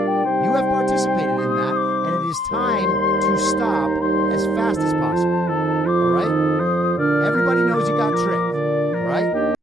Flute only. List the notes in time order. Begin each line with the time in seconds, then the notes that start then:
0.07 G5
1.37 D#6
1.76 D6
2.33 C6
3.64 A#5
4.01 C6
4.76 A5
5.87 D6
6.23 D#6
6.99 F6
7.74 D6
8.53 D5
9.14 D#5